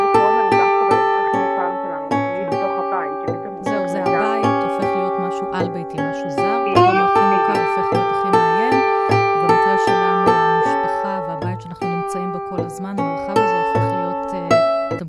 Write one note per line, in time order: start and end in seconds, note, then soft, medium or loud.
0.00 0.46 A2 medium
0.00 1.32 C#4 soft
0.00 0.50 G4 medium
0.00 0.13 A4 medium
0.14 0.90 A4 medium
0.52 1.70 G4 medium
0.91 1.63 E3 medium
0.91 2.48 A4 medium
1.34 2.11 C#4 soft
2.11 2.81 A2 medium
2.11 3.66 C#4 medium
2.52 4.05 G4 medium
3.28 3.97 E3 medium
3.66 4.43 C#4 medium
4.06 4.82 G4 medium
4.43 5.13 A2 medium
4.43 5.97 C#4 medium
4.82 6.37 G4 medium
5.60 6.30 E3 medium
5.98 6.79 C#4 soft
6.38 6.76 G4 medium
6.75 7.46 A2 medium
6.75 6.96 F#4 loud
6.96 7.53 G4 loud
7.15 8.32 A4 medium
7.55 7.93 G4 medium
7.92 8.62 E3 medium
7.92 8.70 G4 medium
8.33 9.48 A4 medium
8.72 9.10 G4 medium
9.09 9.79 A2 medium
9.09 9.86 G4 medium
9.49 10.26 A4 medium
9.87 11.03 G4 medium
10.26 10.96 E3 medium
10.26 11.81 A4 medium
10.65 11.38 C#4 soft
11.42 12.11 A2 medium
11.81 14.99 G4 medium
12.58 13.28 E3 medium
12.98 13.74 C#4 soft
13.36 14.50 A4 medium
13.75 14.44 A2 medium
13.75 14.99 C#4 soft
14.51 14.99 E5 medium
14.91 14.99 E3 medium